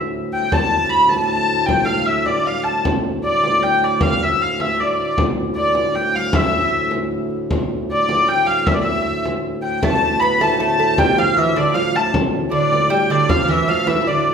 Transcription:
Already playing: D2 A2
0.33 G5, frame drum
0.50 D2 A2 A5, frame drum
0.90 B5, frame drum
1.09 A5, frame drum
1.27 A5, frame drum
1.49 frame drum
1.66 G5, frame drum
1.85 F5
2.05 E5, frame drum
2.26 D5, frame drum
2.46 F5, frame drum
2.64 A5, frame drum
2.85 frame drum
3.24 D5, frame drum
3.43 frame drum
3.63 G5, frame drum
3.84 D5
4.01 F5, frame drum
4.21 E5, frame drum
4.41 F5
4.60 E5, frame drum
4.80 D5, frame drum
4.99 frame drum
5.17 D2 A2, frame drum
5.56 D5, frame drum
5.75 frame drum
5.94 G5, frame drum
6.14 F5, frame drum
6.33 E5, frame drum
6.72 frame drum
6.91 frame drum
7.11 frame drum
7.30 frame drum
7.51 frame drum
7.89 D5, frame drum
8.09 frame drum
8.28 G5, frame drum
8.47 F5, frame drum
8.66 E5, frame drum
8.74 D5
8.82 E5
9.05 frame drum
9.25 frame drum
9.45 frame drum
9.63 G5
9.82 D2 A2 A3 A5, frame drum
10.20 B3 B5, frame drum
10.41 A3 A5, frame drum
10.59 A3 A5, frame drum
10.80 A3, frame drum
10.98 G3 G5, frame drum
11.18 F3 F5
11.37 E3 E5, frame drum
11.56 D3 D5, frame drum
11.74 F3 F5, frame drum
11.95 A3 A5, frame drum
12.14 frame drum
12.51 D3 D5, frame drum
12.72 frame drum
12.90 G3 G5, frame drum
13.10 D3 D5, frame drum
13.29 F3 F5, frame drum
13.44 F3
13.48 E3 E5
13.68 F3 F5
13.87 E3 E5, frame drum
14.02 E3
14.06 D3 D5, frame drum
14.26 frame drum

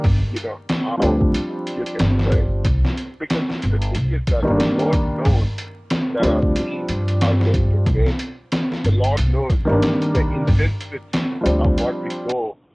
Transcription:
0.04 G1, kick, open hi-hat
0.36 closed hi-hat
0.69 snare, closed hi-hat
0.97 F3 G3
1.02 D2 C4 D4, closed hi-hat
1.21 kick
1.34 closed hi-hat
1.67 closed hi-hat
1.86 closed hi-hat
1.99 G1, snare, closed hi-hat
2.19 snare
2.32 kick, closed hi-hat
2.65 C2, kick, closed hi-hat
2.85 snare
2.97 closed hi-hat
3.30 snare, closed hi-hat
3.50 snare
3.62 G1, closed hi-hat
3.82 closed hi-hat
3.95 C2, closed hi-hat
4.27 kick, closed hi-hat
4.43 D#3 G3
4.47 G1 A#3 D4
4.60 snare, closed hi-hat
4.79 closed hi-hat
4.93 kick, closed hi-hat
5.25 G1, kick, open hi-hat
5.58 closed hi-hat
5.90 snare, closed hi-hat
6.19 D2 F3 G3, closed hi-hat
6.24 C4 D4
6.42 kick
6.56 closed hi-hat
6.89 G2, closed hi-hat
7.08 closed hi-hat
7.21 snare, closed hi-hat
7.41 snare
7.54 kick, closed hi-hat
7.86 C2, kick, closed hi-hat
8.06 snare
8.19 closed hi-hat
8.52 snare, closed hi-hat
8.72 snare
8.84 G1, closed hi-hat
9.04 closed hi-hat
9.17 C2, closed hi-hat
9.50 kick, closed hi-hat
9.65 D#3 G3
9.69 G1 A#3 D4
9.82 snare, closed hi-hat
10.02 closed hi-hat
10.15 kick, closed hi-hat
10.47 G1, kick, open hi-hat
10.81 closed hi-hat
11.13 snare, closed hi-hat
11.41 F3 G3
11.46 D2 C4 D4, closed hi-hat
11.65 kick
11.78 closed hi-hat
12.10 closed hi-hat
12.29 closed hi-hat

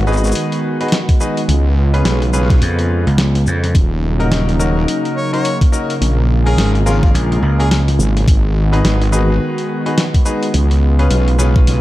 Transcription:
Already playing: G#1 D#3 G#3 B3 F#4
0.07 D#4 F#4 G#4 B4, shaker
0.13 shaker
0.17 shaker
0.24 shaker
0.26 shaker
0.32 closed hi-hat, shaker
0.52 closed hi-hat
0.80 D#4 F#4 G#4 B4, closed hi-hat
0.88 snare, closed hi-hat
0.92 closed hi-hat
0.98 closed hi-hat
1.09 kick, closed hi-hat
1.20 D#4 F#4 G#4 B4, shaker
1.37 closed hi-hat
1.48 C#2 C#3 B3 F4, closed hi-hat
1.94 C#4 F4 G#4 B4, closed hi-hat
2.05 B1, snare, closed hi-hat
2.22 closed hi-hat
2.33 C#4 F4 G#4 B4, snare, shaker
2.42 snare
2.50 kick, snare, closed hi-hat
2.56 snare
2.62 F2, closed hi-hat
2.79 closed hi-hat
3.07 C#2, closed hi-hat
3.18 snare, closed hi-hat
3.35 snare, closed hi-hat
3.47 F2, shaker
3.64 snare, closed hi-hat
3.74 D#1 F#3 A#3 D#4, kick, closed hi-hat
4.20 C#4 D#4 F#4 A#4, closed hi-hat
4.31 D#1, snare, closed hi-hat
4.49 closed hi-hat
4.59 C#4 D#4 F#4 A#4, shaker
4.88 closed hi-hat
5.05 closed hi-hat
5.16 C#5
5.33 C#4 D#4 F#4 A#4 C#5, closed hi-hat
5.45 closed hi-hat
5.61 kick, closed hi-hat
5.72 C#4 D#4 F#4 A#4, shaker
5.90 closed hi-hat
6.01 A#1 G#3 F4, closed hi-hat
6.46 C#4 F4 G#4 A#4, closed hi-hat
6.57 G#1, snare, closed hi-hat
6.75 closed hi-hat
6.86 C#4 F4 G#4 A#4, snare, shaker
7.03 F4, kick, snare
7.14 A#1, closed hi-hat
7.32 closed hi-hat
7.42 C#2
7.59 C#4 F4 G#4 A#4, closed hi-hat
7.71 G#4, snare, closed hi-hat
7.88 snare, closed hi-hat
7.99 G#1, shaker
8.17 snare, closed hi-hat
8.27 G#1 D#3 G#3 B3 F#4, kick, closed hi-hat
8.73 D#4 F#4 G#4 B4, closed hi-hat
8.84 G#1, snare, closed hi-hat
9.02 closed hi-hat
9.12 D#4 F#4 G#4 B4, shaker
9.58 closed hi-hat
9.86 D#4 F#4 G#4 B4, closed hi-hat
9.98 snare, closed hi-hat
10.14 kick, closed hi-hat
10.25 D#4 F#4 G#4 B4, shaker
10.43 closed hi-hat
10.54 C#2 C#3 F4, closed hi-hat
10.71 closed hi-hat
10.99 C#4 F4 G#4 B4, closed hi-hat
11.11 B1, closed hi-hat
11.28 closed hi-hat
11.38 C#4 F4 G#4 B4, snare, shaker
11.56 kick, snare
11.67 B1, closed hi-hat

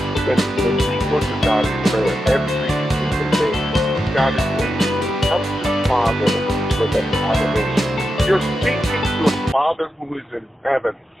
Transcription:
Already playing: G1 G2 G3 B3 D4 G4 B4
0.15 G1 A4 B4, kick, closed hi-hat
0.37 G3 B3 D4 G4 B4, snare, closed hi-hat
0.58 G1 G3 D4 G4 B4, kick, closed hi-hat
0.78 G1 A2 B4, kick, snare, closed hi-hat
1.00 D2 B2 D4 G4 B4, kick, closed hi-hat
1.21 G1 C3 B3 D4 G4 B4, kick, snare, closed hi-hat
1.41 D2 D3 F#3 A3 D4 F#4 C5 E5, kick, closed hi-hat
1.63 C2 A4 C5, kick, closed hi-hat
1.84 D3 F#3 A3 D4 E4 F#4 C5, snare, closed hi-hat
2.05 A3 D4 F#4 A4 C5, snare, closed hi-hat
2.26 D2 F#4 E5, kick, closed hi-hat
2.47 A2 A3 D4 F#4 C5, closed hi-hat
2.68 D3 A3 D4 F#4 C5 D5, kick, closed hi-hat
2.90 D2 D3 F#3 A3 D4 F#4 B4 C5, kick, closed hi-hat
3.11 D2 A4 C5, kick, closed hi-hat
3.32 D3 F#3 A3 D4 E4 F#4 B4 C5, snare, closed hi-hat
3.52 D2 A3 D4 F#4 A4 C5, kick, closed hi-hat
3.74 D2 F#4 C5, kick, snare
3.95 A1 A2 A3 D4 F#4 A4 C5, mid tom
4.07 kick
4.16 D2 A3 D4 F#4 C5 D5, floor tom
4.38 G1 G2 G3 B3 D4 F#4 G4 B4 E5, kick, closed hi-hat
4.58 F#1 A4 B4, kick, closed hi-hat
4.80 G3 B3 D4 G4 B4, snare, closed hi-hat
5.01 G3 D4 G4 B4, closed hi-hat
5.22 G1 D5, kick, closed hi-hat
5.42 D3 D4 G4 B4, closed hi-hat
5.64 G2 B3 D4 G4 A4 B4 D5, kick, closed hi-hat
5.84 G1 G2 G3 B3 B4, kick, closed hi-hat
5.88 D4 G4 B4
6.05 G1 A4 B4, kick, closed hi-hat
6.27 G3 B3 D4 G4 B4, snare, closed hi-hat
6.47 G1 G3 G4 B4, kick, snare, closed hi-hat
6.51 D4
6.70 G1 B4, kick, closed hi-hat
6.89 D2 D3 G4 B4, kick, snare, closed hi-hat
6.94 D4
7.13 G1 B3 D4 G4 A4 B4, kick, closed hi-hat
7.33 D2 D3 F#3 A3 D4 E4 F#4 C5 E5, kick, closed hi-hat
7.56 C2 A4 C5, kick, closed hi-hat
7.77 D3 F#3 A3 D4 E4 F#4 C5, snare, closed hi-hat
7.97 A3 D4 F#4 A4 C5, closed hi-hat
8.18 D2 F#4 D5, kick, closed hi-hat
8.39 A2 A3 D4 F#4 B4 C5, closed hi-hat
8.61 A1 A3 D4 F#4 C5 D5, kick, closed hi-hat
8.66 D5
8.82 G1 G3 B3 D4 G4 B4, kick, closed hi-hat
8.86 G2 G3 B3 A4
9.03 G1 A4 B4, kick, closed hi-hat
9.24 G3 B3 D4 G4 B4, snare, closed hi-hat
9.44 G1 G4 B4, kick, closed hi-hat
9.49 G3 D4

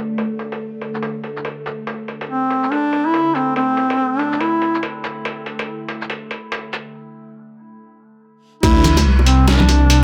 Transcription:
Already playing: D3 A3
0.18 closed hi-hat
0.39 closed hi-hat
0.52 closed hi-hat
0.81 closed hi-hat
0.94 shaker
1.03 closed hi-hat
1.24 closed hi-hat
1.37 shaker
1.45 closed hi-hat
1.66 closed hi-hat, shaker
1.87 closed hi-hat
2.08 closed hi-hat
2.21 closed hi-hat
2.29 C4
2.51 closed hi-hat
2.63 shaker
2.72 D4, closed hi-hat
2.93 closed hi-hat
3.06 E4
3.14 closed hi-hat
3.35 C4, closed hi-hat, shaker
3.56 C4, closed hi-hat
3.77 closed hi-hat
3.90 closed hi-hat
4.19 D4, closed hi-hat
4.32 shaker
4.40 E4, closed hi-hat
4.62 closed hi-hat
4.75 shaker
4.83 closed hi-hat
5.04 closed hi-hat, shaker
5.25 closed hi-hat
5.46 closed hi-hat
5.59 closed hi-hat
5.88 closed hi-hat
6.01 shaker
6.10 closed hi-hat
6.31 closed hi-hat
6.52 closed hi-hat
6.73 closed hi-hat, shaker
8.63 D2 D3 A3 E4, kick, closed hi-hat, crash, high bongo
8.84 closed hi-hat, low conga, shaker
8.97 closed hi-hat, high bongo, high conga
9.05 C2
9.19 high bongo
9.26 C4, closed hi-hat
9.48 D4, snare, closed hi-hat, high bongo
9.60 high conga, low conga
9.69 closed hi-hat, high bongo
9.90 closed hi-hat

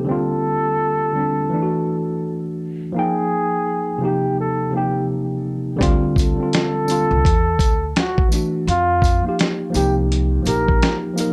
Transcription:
Already playing: C3 F3 A#3 C4 D4 D#4 G4 A4 C5
0.05 D3 G3
0.09 C4 F4 A4
1.13 D3 G3
1.17 C4 D4
1.50 E3 A3
1.54 D4 E4
1.63 F#4
2.92 F3 A#3
2.96 D#4 G#4 G5
3.98 C3 F3 A#3
4.04 D#4 G4
4.40 A4
4.71 C3 F3 A#3
4.76 D#4 G4
5.76 D3 G3
5.81 D2 C4 F4, kick, closed hi-hat
6.16 A4, kick, closed hi-hat, tambourine
6.36 D3 G3
6.40 C4 F4
6.53 snare, closed hi-hat
6.85 D3 G3, tambourine
6.89 C4 F4, closed hi-hat
7.11 C2
7.25 E2, kick, closed hi-hat
7.59 D2, kick, closed hi-hat, tambourine
7.96 F#4, snare, closed hi-hat
8.18 kick
8.28 E3 A3, tambourine
8.33 D4 F#4, closed hi-hat
8.67 F2 F4, closed hi-hat
9.02 kick, closed hi-hat, tambourine
9.22 F3 A#3
9.27 D#4 F4 G4
9.39 snare, closed hi-hat
9.70 F3 A#3
9.74 C2 D#4 G4, closed hi-hat, tambourine
10.12 closed hi-hat
10.42 F3 A#3, tambourine
10.46 A#1 D#4 G4 A#4, closed hi-hat
10.68 kick
10.82 snare, closed hi-hat
11.14 F3 A#3, tambourine
11.19 D#4 A#4, closed hi-hat

